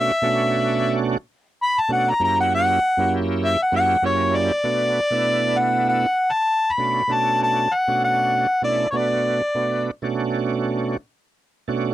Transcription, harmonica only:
0.00 0.95 E5 loud
1.63 1.81 B5 loud
1.80 1.91 A5 medium
1.93 2.11 F#5 medium
2.10 2.21 A#5 medium
2.24 2.38 A#5 loud
2.40 2.51 F#5 medium
2.55 3.12 F#5 loud
3.45 3.59 E5 loud
3.62 3.74 F#5 medium
3.76 4.04 F#5 loud
4.06 4.37 C#5 medium
4.35 5.60 D5 loud
5.58 5.88 F#5 medium
5.89 6.33 F#5 loud
6.31 6.73 A5 medium
6.72 7.14 B5 medium
7.12 7.41 A5 medium
7.43 7.75 A5 loud
7.74 8.03 F#5 medium
8.04 8.60 F#5 loud
8.64 8.86 D5 medium
8.90 8.98 C#5 medium
8.97 9.87 D5 medium

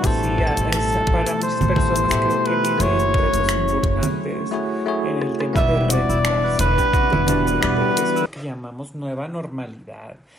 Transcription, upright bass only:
0.04 0.50 A1 loud
0.57 1.01 A1 medium
1.07 1.22 A1 medium
1.61 2.05 A1 medium
2.11 2.25 A1 medium
2.80 3.26 F#1 medium
3.33 3.77 F#1 medium
3.83 3.98 F#1 medium
5.56 6.02 E1 medium
6.09 6.53 E1 medium
6.59 6.74 E1 medium
7.13 7.57 E1 medium
7.63 7.77 E1 medium

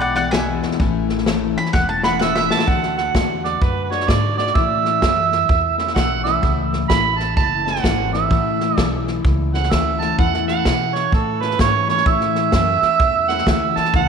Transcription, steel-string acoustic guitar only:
0.00 0.15 E3 medium
0.00 0.16 G#3 medium
0.00 0.15 B3 medium
0.00 0.13 E4 medium
0.15 0.32 E3 soft
0.15 0.33 G#3 medium
0.15 0.33 B3 soft
0.15 0.33 E4 medium
0.33 0.80 E2 medium
0.33 0.79 B2 medium
0.33 0.79 E3 medium
0.33 0.80 G#3 loud
0.33 0.80 B3 medium
0.33 0.80 E4 loud
0.79 1.25 A2 medium
0.79 1.26 E3 medium
0.79 1.26 A3 medium
0.79 1.27 C#4 medium
0.79 1.27 E4 loud
1.26 1.56 A2 medium
1.26 1.56 E3 medium
1.26 1.56 A3 medium
1.26 1.56 C#4 medium
1.26 1.54 E4 medium
1.55 1.73 A3 soft
1.55 1.74 C#4 medium
1.55 1.73 E4 medium
1.73 2.03 E3 medium
1.73 2.03 A3 medium
1.73 2.03 C#4 medium
1.73 2.01 E4 medium
2.03 2.20 A3 soft
2.03 2.20 C#4 soft
2.03 2.20 E4 medium
2.19 2.67 A2 medium
2.19 2.67 E3 loud
2.19 2.67 A3 medium
2.19 2.68 C#4 loud
2.19 2.68 E4 medium
2.67 3.13 D3 medium
2.67 3.15 A3 medium
2.67 3.15 D4 medium
2.67 3.15 F#4 medium
3.14 3.91 D3 medium
3.14 3.93 A3 medium
3.14 3.90 D4 medium
3.14 3.89 F#4 medium
3.90 4.07 A3 soft
3.90 4.08 D4 medium
3.90 4.08 F#4 medium
4.07 4.37 D3 medium
4.07 4.38 A3 medium
4.07 4.37 D4 medium
4.07 4.36 F#4 medium
4.37 4.55 A3 soft
4.37 4.56 D4 medium
4.37 4.55 F#4 soft
4.55 5.02 A2 medium
4.55 5.01 E3 medium
4.55 5.01 A3 medium
4.55 5.02 C#4 medium
4.55 5.04 E4 medium
5.01 5.94 E3 soft
5.01 5.79 A3 medium
5.01 5.79 C#4 medium
5.01 5.78 E4 medium
5.78 5.95 A3 soft
5.78 5.96 C#4 soft
5.78 5.96 E4 soft
5.95 6.25 E3 medium
5.95 6.26 A3 medium
5.95 6.25 C#4 medium
5.95 6.24 E4 medium
6.25 6.42 A3 soft
6.25 6.43 C#4 medium
6.25 6.43 E4 medium
6.42 6.89 A2 medium
6.42 6.89 E3 medium
6.42 6.89 A3 medium
6.42 6.90 C#4 medium
6.42 6.92 E4 medium
6.89 7.83 E3 medium
6.89 7.67 A3 medium
6.89 7.66 C#4 medium
6.89 7.65 E4 medium
7.65 7.83 A3 soft
7.65 7.84 C#4 medium
7.65 7.83 E4 medium
7.83 8.13 E3 medium
7.83 8.14 A3 medium
7.83 8.13 C#4 medium
7.83 8.11 E4 medium
8.12 8.30 A3 soft
8.12 8.31 C#4 soft
8.12 8.30 E4 soft
8.30 8.77 A2 medium
8.30 8.76 E3 medium
8.30 8.77 A3 medium
8.30 8.78 C#4 medium
8.30 8.80 E4 medium
8.77 9.70 E3 medium
8.77 9.54 A3 medium
8.77 9.54 C#4 medium
8.77 9.53 E4 medium
9.53 9.71 A3 soft
9.53 9.72 C#4 soft
9.53 9.71 E4 medium
9.71 10.00 E3 medium
9.71 10.01 A3 medium
9.71 10.01 C#4 medium
9.71 9.99 E4 medium
10.00 10.18 A3 soft
10.00 10.18 C#4 medium
10.00 10.18 E4 medium
10.17 10.65 A2 medium
10.17 10.64 E3 medium
10.17 10.64 A3 medium
10.17 10.65 C#4 medium
10.17 10.67 E4 medium
10.64 11.58 E3 medium
10.64 11.42 A3 medium
10.64 11.41 C#4 medium
10.64 11.40 E4 medium
11.40 11.58 A3 soft
11.40 11.59 C#4 medium
11.40 11.59 E4 medium
11.58 11.88 E3 medium
11.58 11.89 A3 medium
11.58 11.89 C#4 medium
11.58 11.87 E4 medium
11.88 12.05 A3 soft
11.88 12.05 C#4 soft
11.88 12.06 E4 medium
12.05 12.52 A2 medium
12.05 12.52 E3 medium
12.05 12.52 A3 medium
12.05 12.53 C#4 medium
12.05 12.55 E4 medium
12.52 13.46 E3 medium
12.52 13.29 A3 medium
12.52 13.29 C#4 medium
12.52 13.28 E4 medium
13.29 13.46 A3 soft
13.29 13.47 C#4 soft
13.29 13.47 E4 medium
13.46 13.76 E3 medium
13.46 13.76 A3 medium
13.46 13.76 C#4 medium
13.46 13.74 E4 medium
13.76 13.93 A3 soft
13.76 13.93 C#4 medium
13.76 13.93 E4 medium
13.93 14.08 A2 medium
13.93 14.08 E3 medium
13.93 14.08 A3 medium
13.93 14.08 C#4 loud
13.93 14.08 E4 medium

